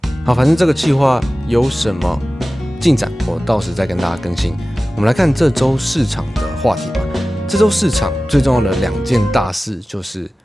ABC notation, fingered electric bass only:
X:1
M:4/4
L:1/16
Q:1/4=76
K:Ebdor
V:1 name="Fingered electric bass" clef=bass
E,,6 D,,4 D,,2 C,,2 A,,,2 | B,,,6 A,,,4 A,,,2 B,,,2 A,,,2 | E,,2 z E,, G,,2 F,,2 E,,2 D,,2 C,,2 A,,,2 |]